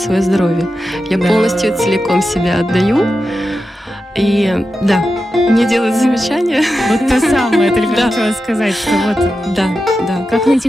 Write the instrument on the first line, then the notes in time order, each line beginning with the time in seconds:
steel-string acoustic guitar
Already playing: F4
0.04 A#2
0.33 D4
0.63 D4
0.92 F3 A#4
1.21 C5
1.53 F4
1.79 A#2 A#4
2.08 G#4
2.36 F4
2.68 A#2 C4
2.95 A2 D4
3.27 G2
3.57 F2
3.87 C4
4.16 A3
4.44 F3 F4
4.74 D#5
4.90 G#4
5.03 F4
5.16 G#4
5.32 F2 F4
5.47 C4
5.61 C4
5.92 A3
6.19 F3 F4
6.51 C4
6.78 G4
6.96 F4
7.08 F2 G4
7.26 F4
7.38 G4
7.54 F4
7.69 F4
7.95 F3 A3
8.11 C4
8.26 F4
8.55 F4
8.84 F2 D4
9.00 C4
9.17 F4
9.29 G4
9.43 F4
9.60 D4
9.70 F3
9.76 G4
9.87 A4
9.99 G4
10.16 F4
10.33 A4
10.46 A#4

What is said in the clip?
свое здоровье. Я да. полностью целиком себя отдаю. И да, мне делают замечания. Вот то самое, только да. хотела сказать, что вот оно. Да, да. Как найти